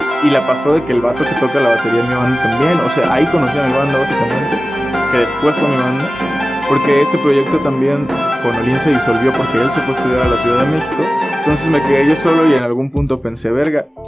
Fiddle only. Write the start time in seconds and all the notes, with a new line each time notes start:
Already playing: F4
0.09 E4
0.30 F4
1.15 G4
1.25 A4
1.36 G4
1.79 F4
2.22 G4
2.51 F4
2.61 E4
2.68 F4
2.75 E4
3.04 G4
3.46 G4
3.66 A4
3.87 G4
4.10 A#4
4.31 A4
4.37 A#4
4.43 A4
4.72 G4
4.94 F4
5.16 E4
5.36 E4
5.58 F4
5.99 F4
6.41 A4
6.63 C5
8.10 E4
8.30 G4
8.51 A4
8.72 G4
8.93 F4
9.36 E4
9.57 F4
9.66 F4
9.75 G4
9.96 F4
10.16 E4
10.58 G4
10.79 A4
10.99 A#4
11.22 A4
11.33 G4
11.43 A4
11.73 A#4
11.85 A4
12.25 E4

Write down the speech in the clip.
y la pasó de que el vato que toca la batería en mi banda también. O sea, ahí conocí a mi banda básicamente, que después fue mi banda. Porque este proyecto también con Olin se disolvió porque él se fue a estudiar a la Ciudad de México. Entonces me quedé yo solo y en algún punto pensé, verga,